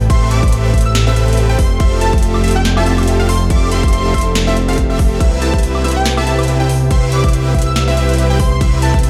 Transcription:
Already playing: analog synth bass A1, analog synth pad C3 A3 G4 B4, harp C4 G4
0.00 harp E4
0.10 supersaw synth C4 G4 A4 B4 E5, synth pluck E5, digital synth lead C6, kick, closed hi-hat, crash
0.22 harp C4
0.31 harp A3, digital synth lead D6, closed hi-hat
0.43 supersaw synth C4 G4 A4 B4 E5, synth pluck E5, kick, closed hi-hat
0.48 closed hi-hat
0.52 harp A3, closed hi-hat
0.64 harp C4
0.74 harp A3, supersaw synth C4 G4 A4 B4 E5, synth pluck E5, kick, closed hi-hat
0.78 closed hi-hat
0.81 closed hi-hat
0.85 harp E4, digital synth lead E6
0.95 harp A3, digital synth lead E6, snare, closed hi-hat
1.07 supersaw synth C4 G4 A4 B4 E5, harp C4, synth pluck E5
1.16 harp A3, supersaw synth C4 G4 A4 B4 E5, synth pluck E5, closed hi-hat
1.28 harp E4, closed hi-hat
1.33 closed hi-hat
1.37 harp A3, closed hi-hat
1.49 supersaw synth C4 G4 A4 B4 G5, harp C4, synth pluck G5
1.59 analog synth bass F1, analog synth pad F3 E5, digital synth lead C6, kick, open hi-hat
1.71 harp F4
1.80 harp A3, supersaw synth C4 F4 G4 A4 E5, synth pluck E5, kick, closed hi-hat, crash
1.92 harp E4
2.01 harp A3, digital synth lead A5, closed hi-hat
2.13 supersaw synth C4 F4 G4 A4 E5, synth pluck E5, kick, closed hi-hat
2.18 closed hi-hat
2.23 harp A3, closed hi-hat
2.34 harp E4, high woodblock
2.44 harp A3, supersaw synth C4 F4 G4 A4 E5, synth pluck E5, closed hi-hat
2.48 closed hi-hat
2.51 closed hi-hat
2.56 harp F4, digital synth lead G5
2.65 harp A3, snare, closed hi-hat
2.77 supersaw synth C4 F4 G4 A4 E5, harp E4, synth pluck E5, digital synth lead A5, high woodblock
2.86 harp A3, supersaw synth C4 F4 G4 A4 E5, synth pluck E5, closed hi-hat
2.98 harp F4, closed hi-hat, high woodblock
3.03 closed hi-hat
3.07 harp A3, closed hi-hat
3.19 supersaw synth C4 F4 G4 A4 F5, harp E4, synth pluck F5
3.29 harp A3, analog synth pad A4, digital synth lead C6, open hi-hat
3.41 harp F4
3.50 harp A3, supersaw synth C4 F4 G4 A4 E5, synth pluck E5, digital synth lead D6, kick, closed hi-hat, crash
3.62 harp E4
3.71 harp A3, digital synth lead C6, closed hi-hat
3.83 supersaw synth C4 F4 G4 A4 E5, harp F4, synth pluck E5, kick, closed hi-hat
3.88 closed hi-hat
3.93 harp A3, digital synth lead C6, closed hi-hat
4.05 harp E4
4.14 supersaw synth C4 F4 G4 A4 E5, synth pluck E5, kick, closed hi-hat
4.18 closed hi-hat
4.21 closed hi-hat
4.26 harp F4
4.35 harp A3, snare, closed hi-hat
4.47 supersaw synth C4 F4 G4 A4 E5, harp E4, synth pluck E5
4.57 harp C4, closed hi-hat
4.68 supersaw synth C4 F4 G4 A4 F5, harp E4, synth pluck F5, closed hi-hat
4.73 closed hi-hat
4.78 harp A4, kick, closed hi-hat
4.90 supersaw synth C4 F4 G4 A4 E5, harp G4, synth pluck E5
4.99 harp F4, kick, open hi-hat
5.11 harp A4
5.20 analog synth bass C2, analog synth pad C3 B3 G4, harp B3, supersaw synth C4 E4 G4 B4 E5, synth pluck E5, kick, closed hi-hat, crash
5.32 harp E4
5.42 harp B3, digital synth lead A5, closed hi-hat
5.54 supersaw synth C4 E4 G4 B4 E5, synth pluck E5, kick, closed hi-hat
5.58 closed hi-hat
5.63 harp B3, closed hi-hat
5.75 harp E4, high woodblock
5.84 harp B3, supersaw synth C4 E4 G4 B4 E5, synth pluck E5, closed hi-hat
5.88 closed hi-hat
5.91 closed hi-hat
5.96 harp G4, digital synth lead G5
6.05 harp B3, snare, closed hi-hat
6.17 supersaw synth C4 E4 G4 B4 E5, harp E4, synth pluck E5, digital synth lead A5, high woodblock
6.27 harp B3, supersaw synth C4 E4 G4 B4 E5, synth pluck E5, closed hi-hat
6.39 closed hi-hat, high woodblock
6.43 closed hi-hat
6.48 harp B3, closed hi-hat
6.60 supersaw synth C4 E4 G4 B4 G5, harp E4, synth pluck G5
6.69 harp B3, open hi-hat
6.81 harp G4
6.91 harp B3, supersaw synth C4 E4 G4 B4 E5, synth pluck E5, digital synth lead C6, kick, closed hi-hat, crash
7.03 harp E4
7.12 harp B3, digital synth lead D6, closed hi-hat
7.24 supersaw synth C4 E4 G4 B4 E5, synth pluck E5, kick, closed hi-hat
7.29 closed hi-hat
7.33 harp B3, closed hi-hat
7.45 harp E4
7.54 harp B3, supersaw synth C4 E4 G4 B4 E5, synth pluck E5, kick, closed hi-hat
7.59 closed hi-hat
7.62 closed hi-hat
7.66 harp G4, digital synth lead E6
7.76 harp B3, digital synth lead E6, snare, closed hi-hat
7.88 supersaw synth C4 E4 G4 B4 E5, harp E4, synth pluck E5
7.97 harp B3, supersaw synth C4 E4 G4 B4 E5, synth pluck E5, closed hi-hat
8.09 harp G4, closed hi-hat
8.14 closed hi-hat
8.18 harp B3, closed hi-hat
8.30 supersaw synth C4 E4 G4 B4 G5, harp E4, synth pluck G5
8.40 digital synth lead C6, kick, open hi-hat
8.51 harp G4
8.61 supersaw synth C4 E4 G4 B4 E5, synth pluck E5, kick, closed hi-hat, crash
8.73 harp E4
8.82 harp B3, digital synth lead A5, closed hi-hat
8.94 supersaw synth C4 E4 G4 B4 E5, synth pluck E5, kick, closed hi-hat
8.99 closed hi-hat
9.03 harp B3, closed hi-hat

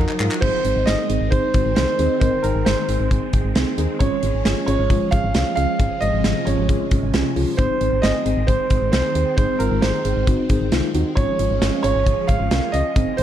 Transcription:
Already playing: string machine F3 F#3 D#4, synth keys D#4 F#4 A#4
0.09 synth pluck D#4, clap
0.20 fm bass G#2, synth keys D#4 F#4 A#4, synth pluck F4, clap
0.31 synth pluck F#4, clap
0.41 fm bass G#1, string machine D#3 G#3 C4, synth keys C4 D#4 G#4, grand piano C5, kick, crash
0.65 fm bass G#1, synth keys C4 D#4 G#4, closed hi-hat
0.76 fm bass G#1
0.86 fm bass G#1, synth keys C4 D#4 G#4, grand piano D#5, snare, closed hi-hat
1.09 fm bass G#1, synth keys C4 D#4 G#4, closed hi-hat
1.21 fm bass G#1
1.30 fm bass G#1, synth keys C4 D#4 G#4, grand piano C5, kick, closed hi-hat
1.54 fm bass G#1, synth keys C4 D#4 F#4, kick, closed hi-hat
1.66 fm bass G#1
1.75 fm bass C2, synth keys C4 D#4 G#4, grand piano C5, snare, closed hi-hat
1.99 fm bass D#2, synth keys C4 D#4 G#4, closed hi-hat
2.20 fm bass G#1, synth keys C4 D#4 A#4, grand piano C5, kick, closed hi-hat
2.42 fm bass G#1, synth keys C4 D#4 G#4, grand piano A#4, closed hi-hat
2.55 fm bass G#1
2.65 fm bass G#1, synth keys C4 D#4 G#4, grand piano C5, snare, closed hi-hat
2.89 fm bass G#1, synth keys C4 D#4 G#4, closed hi-hat
3.00 fm bass G#1
3.11 fm bass G#1, synth keys C4 D#4 G#4, kick, closed hi-hat
3.33 fm bass G#1, synth keys C4 D#4 G#4, kick, closed hi-hat
3.44 fm bass G#1
3.55 fm bass C2, synth keys C4 D#4 G#4, snare, closed hi-hat
3.78 fm bass D#2, synth keys C4 D#4 G#4, closed hi-hat
3.99 fm bass G#1, string machine F3 C#4, synth keys C#4 F4 G#4, grand piano C#5, kick, closed hi-hat
4.23 fm bass G#1, synth keys C#4 F4 G#4, closed hi-hat
4.34 fm bass G#1
4.45 fm bass G#1, synth keys C#4 F4 G#4, snare, closed hi-hat
4.66 fm bass G#1, synth keys C#4 F4 G#4, grand piano C#5, closed hi-hat
4.79 fm bass G#1
4.90 fm bass G#1, synth keys C#4 F4 G#4, kick, closed hi-hat
5.11 fm bass G#1, synth keys C#4 F4 G#4, grand piano F5, kick, closed hi-hat
5.24 fm bass G#1
5.34 fm bass C2, synth keys C#4 F4 G#4, snare, closed hi-hat
5.55 fm bass C#2, synth keys C#4 F4 G#4, grand piano F5, closed hi-hat
5.79 fm bass G#1, string machine C3, synth keys C#4 F4 G#4, kick, closed hi-hat
6.01 fm bass G#1, synth keys C#4 F4 G#4, grand piano D#5, closed hi-hat
6.13 fm bass G#1
6.24 fm bass G#1, synth keys C#4 F4 G#4, snare, closed hi-hat
6.45 fm bass G#1, synth keys C#4 F4 G#4, grand piano C#5, closed hi-hat
6.58 fm bass G#1
6.69 fm bass G#1, synth keys C#4 F4 G#4, kick, closed hi-hat
6.91 fm bass G#1, synth keys C#4 F4 G#4, kick, closed hi-hat
7.03 fm bass G#1
7.14 fm bass C2, synth keys C#4 F4 G#4, snare, closed hi-hat
7.36 fm bass C#2, synth keys C#4 F4 G#4, open hi-hat
7.57 fm bass G#1, string machine D#3 C4, synth keys C4 D#4 G#4, grand piano C5, kick, closed hi-hat
7.81 fm bass G#1, synth keys C4 D#4 G#4, closed hi-hat
7.92 fm bass G#1
8.02 fm bass G#1, synth keys C4 D#4 G#4, grand piano D#5, snare, closed hi-hat
8.26 fm bass G#1, synth keys C4 D#4 G#4, closed hi-hat
8.37 fm bass G#1
8.47 fm bass G#1, synth keys C4 D#4 G#4, grand piano C5, kick, closed hi-hat
8.70 fm bass G#1, synth keys C4 D#4 G#4, kick, closed hi-hat
8.82 fm bass G#1
8.92 fm bass C2, synth keys C4 D#4 G#4, grand piano C5, snare, closed hi-hat
9.15 fm bass D#2, synth keys C4 D#4 G#4, closed hi-hat
9.37 fm bass G#1, synth keys C4 D#4 G#4, grand piano C5, kick, closed hi-hat
9.59 fm bass G#1, synth keys C4 D#4 F4, grand piano A#4, closed hi-hat
9.71 fm bass G#1
9.81 fm bass G#1, synth keys C4 D#4 G#4, grand piano C5, snare, closed hi-hat
10.05 fm bass G#1, synth keys C4 D#4 G#4, closed hi-hat
10.16 fm bass G#1
10.27 fm bass G#1, synth keys C4 D#4 F#4, kick, closed hi-hat
10.49 fm bass G#1, synth keys C4 D#4 G#4, kick, closed hi-hat
10.61 fm bass G#1
10.72 fm bass C2, synth keys C4 D#4 F4, snare, closed hi-hat
10.94 fm bass D#2, synth keys C4 D#4 F#4, closed hi-hat
11.15 fm bass G#1, string machine F3 G#3 C#4, synth keys C#4 F4 G#4, grand piano C#5, kick, closed hi-hat
11.39 fm bass G#1, synth keys C#4 F4 G#4, closed hi-hat
11.51 fm bass G#1
11.62 fm bass G#1, synth keys C#4 F4 G#4, snare, closed hi-hat
11.83 fm bass G#1, synth keys C#4 F4 G#4, grand piano C#5, closed hi-hat
11.95 fm bass G#1
12.07 fm bass G#1, synth keys C#4 F4 G#4, kick, closed hi-hat
12.27 fm bass G#1, synth keys C#4 F4 G#4, grand piano F5, kick, closed hi-hat
12.40 fm bass G#1
12.51 fm bass C2, synth keys C#4 F4 A#4, snare, closed hi-hat
12.72 fm bass C#2, synth keys C#4 F4 G#4, grand piano D#5, closed hi-hat
12.96 fm bass G#1, string machine D#3 G#3 C4, synth keys C4 D#4 G#4, kick, closed hi-hat
13.17 fm bass G#1, synth keys C4 D#4 G#4, grand piano C5, closed hi-hat

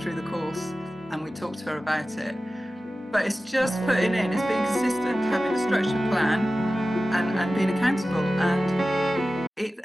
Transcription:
Already playing: grand piano D2 A3, cello F#3, viola E4
0.55 grand piano E4 F#4
1.29 grand piano G2, cello A3, viola B3
2.06 grand piano A3
2.85 grand piano D4 B4
3.61 grand piano B1, cello F#3
3.82 grand piano B4
4.01 grand piano F#4
4.20 grand piano D4
4.36 grand piano F#3, cello C#4, viola F#4
4.57 grand piano B4
4.75 cello B3, grand piano F#4
4.93 grand piano D4
5.13 cello A3, grand piano E4
5.31 cello C#4, grand piano D4
5.50 cello B3, grand piano F#4
5.68 cello G3, grand piano D4
5.86 grand piano C#2, cello A3
6.04 grand piano A4
6.22 cello A3, grand piano F#4
6.42 grand piano C#4
6.58 grand piano F#3
6.76 grand piano A4
6.95 grand piano F#4
7.14 grand piano C#4
7.33 cello F#3, grand piano D4, viola A4
7.51 grand piano C#4
7.69 grand piano F#4
7.88 cello G3, grand piano C#4
8.06 grand piano D2, cello F#3, viola B4
8.26 grand piano A4
8.43 grand piano F#4, viola A4
8.63 grand piano E4
8.79 grand piano F#3, cello C#4
8.99 grand piano A4
9.17 cello B3, grand piano F#4
9.36 grand piano E4

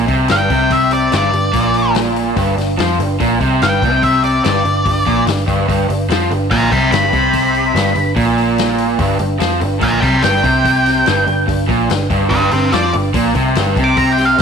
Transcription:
0.07 picked electric bass C2, overdriven electric guitar C3, kick, open hi-hat
0.28 picked electric bass G1, overdriven electric guitar G2, lead electric guitar G5, snare, open hi-hat
0.50 picked electric bass C2, overdriven electric guitar C3, kick, open hi-hat
0.70 lead electric guitar E5, kick, open hi-hat
0.91 lead electric guitar D5, open hi-hat
1.12 picked electric bass G1, overdriven electric guitar G2, lead electric guitar D5, snare, open hi-hat
1.33 picked electric bass G1, overdriven electric guitar G2, open hi-hat
1.53 picked electric bass A#1, overdriven electric guitar A#2, kick, open hi-hat
1.74 open hi-hat
1.95 snare, open hi-hat
2.16 open hi-hat
2.36 picked electric bass G1, overdriven electric guitar G2, kick, open hi-hat
2.57 picked electric bass G1, overdriven electric guitar G2, snare, open hi-hat
2.78 picked electric bass F2, overdriven electric guitar F3, snare, open hi-hat
2.99 picked electric bass G1, overdriven electric guitar G2, open hi-hat
3.20 picked electric bass A#1, overdriven electric guitar A#2, kick, open hi-hat
3.41 picked electric bass C2, overdriven electric guitar C3, kick, open hi-hat
3.62 picked electric bass G1, overdriven electric guitar G2, lead electric guitar G5, snare, open hi-hat
3.82 picked electric bass C2, overdriven electric guitar C3, kick, open hi-hat
4.03 lead electric guitar E5, kick, open hi-hat
4.23 lead electric guitar D5, open hi-hat
4.44 picked electric bass G1, overdriven electric guitar G2, lead electric guitar D5, snare, open hi-hat
4.65 picked electric bass G1, overdriven electric guitar G2, open hi-hat
4.86 picked electric bass G1, overdriven electric guitar G2, kick, open hi-hat
5.07 picked electric bass A#1, overdriven electric guitar A#2, kick, open hi-hat
5.26 picked electric bass G1, overdriven electric guitar G2, snare, open hi-hat
5.47 picked electric bass G1, overdriven electric guitar G2, kick, open hi-hat
5.68 picked electric bass G1, overdriven electric guitar G2, kick, open hi-hat
5.89 picked electric bass G1, overdriven electric guitar G2, open hi-hat
6.09 picked electric bass F2, overdriven electric guitar F3, snare, open hi-hat
6.30 picked electric bass G1, overdriven electric guitar G2, open hi-hat
6.51 picked electric bass A#1, overdriven electric guitar A#2, lead electric guitar G5 A#5, kick, open hi-hat
6.72 picked electric bass C2, overdriven electric guitar C3, lead electric guitar B5 D6, kick, open hi-hat
6.91 picked electric bass G1, overdriven electric guitar G2, lead electric guitar B5, snare, open hi-hat
7.13 picked electric bass C2, overdriven electric guitar C3, kick, open hi-hat
7.33 kick, open hi-hat
7.55 open hi-hat
7.74 picked electric bass G1, overdriven electric guitar G2, snare, open hi-hat
7.95 picked electric bass G1, overdriven electric guitar G2, open hi-hat
8.16 picked electric bass A#1, overdriven electric guitar A#2, kick, open hi-hat
8.38 open hi-hat
8.58 snare, open hi-hat
8.78 open hi-hat
8.99 picked electric bass G1, overdriven electric guitar G2, kick, open hi-hat
9.19 picked electric bass G1, overdriven electric guitar G2, open hi-hat
9.39 picked electric bass F2, overdriven electric guitar F3, snare, open hi-hat
9.60 picked electric bass G1, overdriven electric guitar G2, open hi-hat
9.79 picked electric bass A#1, overdriven electric guitar A#2, lead electric guitar G5, kick, open hi-hat
9.84 lead electric guitar A#5
10.02 picked electric bass C2, overdriven electric guitar C3, lead electric guitar B5 D6, kick, open hi-hat
10.22 picked electric bass G1, overdriven electric guitar G2, lead electric guitar G5, snare, open hi-hat
10.44 picked electric bass C2, overdriven electric guitar C3, kick, open hi-hat
10.65 kick, open hi-hat
10.86 snare, open hi-hat
11.06 picked electric bass G1, overdriven electric guitar G2, snare, open hi-hat
11.27 picked electric bass G1, overdriven electric guitar G2, open hi-hat
11.47 picked electric bass G1, overdriven electric guitar G2, kick, open hi-hat
11.68 picked electric bass A#1, overdriven electric guitar A#2, kick, open hi-hat
11.90 picked electric bass G1, overdriven electric guitar G2, snare, open hi-hat
12.10 picked electric bass G1, overdriven electric guitar G2, kick, open hi-hat
12.29 picked electric bass G1, overdriven electric guitar G2, lead electric guitar B4 G5, kick, open hi-hat
12.51 picked electric bass G1, overdriven electric guitar G2, lead electric guitar G4 E5, open hi-hat
12.72 picked electric bass F2, overdriven electric guitar F3, lead electric guitar D5, snare, open hi-hat
12.93 picked electric bass G1, overdriven electric guitar G2, open hi-hat
13.14 picked electric bass A#1, overdriven electric guitar A#2, kick, open hi-hat
13.35 picked electric bass C2, overdriven electric guitar C3, kick, open hi-hat
13.55 picked electric bass G1, overdriven electric guitar G2, snare, open hi-hat
13.76 picked electric bass C2, overdriven electric guitar C3, kick, open hi-hat
13.84 lead electric guitar D6
13.97 lead electric guitar A#5, kick, open hi-hat
14.13 lead electric guitar G5
14.18 snare, open hi-hat
14.25 lead electric guitar F5
14.38 picked electric bass G1, overdriven electric guitar G2, open hi-hat

